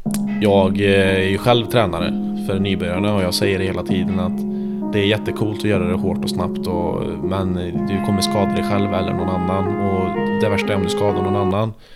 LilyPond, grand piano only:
\new Staff \with { instrumentName = "Grand piano" } { \time 4/4 \key des \major \tempo 4 = 63 des,8 aes8 ees'8 f'8 aes,8 aes8 ees'8 f'8 | des,8 ges8 ees'8 f'8 des,8 ges8 ees'8 f'8 | des,8 aes8 c'8 ees'8 aes,8 aes8 c'8 ees'8 | }